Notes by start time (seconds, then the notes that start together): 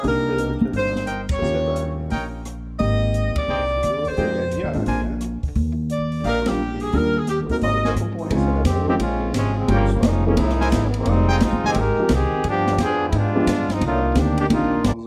0.03 C2 A#3 D4 D#4 G4, open hi-hat
0.07 A#4
0.38 closed hi-hat
0.61 B1
0.73 G1 C5, open hi-hat
0.96 snare
1.07 D#4 A#4 C5 G5, cross-stick, closed hi-hat
1.29 C#5, kick, ride
1.42 D#2 A#3 C#4 F4 G4
1.76 closed hi-hat
2.10 A#1 D#4 A#4 C#5 G5, open hi-hat
2.45 cross-stick, closed hi-hat
2.79 G#1 A#3 C4 D#4 G4 D#5, open hi-hat
3.14 closed hi-hat
3.36 D5, muted upright bass stroke, kick, ride
3.48 C2 D#4 G#4 C5 G5
3.83 D#2, cross-stick, closed hi-hat
4.05 C5, open hi-hat
4.17 F2 G#3 C4 D#4 F4 G4 G#4 D#5 G5, open hi-hat
4.51 closed hi-hat
4.64 D#2
4.73 A1 G#3 C4 D4 F4, open hi-hat
4.86 A#1 D4 A#4 C5 G#5, open hi-hat
5.21 cross-stick, closed hi-hat
5.43 muted upright bass stroke, kick, open hi-hat
5.55 D#2, open hi-hat
5.90 D5, closed hi-hat
6.12 open hi-hat
6.24 A#1 D#4 G4 A#4 D5 F5, open hi-hat
6.46 G3 A#3 D4 F4 G4, snare, ride
6.80 G#4, open hi-hat
6.92 D#2 G3 A#3 D4 F4 A#4, open hi-hat
7.18 G#4
7.27 G4, snare, closed hi-hat
7.49 A#3 C4 D#4 F#4 A#4, muted upright bass stroke, kick, open hi-hat
7.61 G#1 D#5, open hi-hat
7.85 F#4 A#4 C5 G#5, snare
7.96 G#2, cross-stick, closed hi-hat
8.19 F#3 A#3 C4 D#4, open hi-hat
8.30 C#2 G#3 C4 C#4 D#4 F4, ride
8.64 F2 D#3 G#3 C4 G4, snare, hi-hat pedal, ride
8.88 D#3 G#3 C4 C#4 D#4 F4 G4
8.99 A#1 G#3 C4 C#4 F4, ride
9.34 G#1 C3 F3 G#3 C#4, snare, hi-hat pedal, ride
9.57 C#3 F3 G#3 C4
9.68 G1 C#3 F3 G3 A#3 C#4 F4 G4 A#4 C#5 G5, ride
9.94 C#3 F3 G3 A#3
10.02 F1 F3 G#3 C#4 D#4, snare, hi-hat pedal, ride
10.26 E3 F3 G3 A#3 C4 C#4 D#4 G#4
10.37 C2 G#3 A#3 D#4 E4, ride
10.49 snare
10.60 E4 A#4 C5 G#5, snare
10.72 G#1, snare, hi-hat pedal, ride
10.89 B3
10.94 ride
10.98 E3 G#3 A#3 C4
11.06 F1, ride
11.10 G3 G#3 C4 D#4
11.29 F4 G#4 D#5 G5
11.41 A#1 G#3 C4 D#4 F4, snare, hi-hat pedal, ride
11.52 G#1
11.64 F1 D#3 G#3 C4 F4 G4 G#4 D#5 G#5
11.74 G#1 A#4, ride
11.79 G#3 D#4 G4
11.97 F3 G#3 C4 D#4 G4, muted upright bass stroke
12.09 C2, snare, hi-hat pedal, ride
12.13 D#3 C4 G4 G#4
12.32 muted upright bass stroke
12.44 G2, ride
12.48 F3 B3 D4 G4
12.67 snare
12.78 F2 F4 G#4 B4 G5, snare, hi-hat pedal, ride
12.83 F3 B3 D4 G#4
13.09 G#2 E4, ride
13.16 G#3 B3 D4 F4
13.35 F3 G#3 B3 D4 G4
13.47 G2, snare, hi-hat pedal, ride
13.70 F3 G#3 C4 D#4, snare, ride
13.81 C2 D#4, ride
13.85 A#3 D4 F4
14.15 D2 D#3 A#3 C4 D4 G4, snare, hi-hat pedal, ride
14.19 D4 G4
14.38 D#3 A#3 D4 G4, ride
14.50 A#1 D#3 A#3 C4 D4 D#4 F4 G4, ride
14.84 G1 D#3 G3 A#3 D4, snare, hi-hat pedal, ride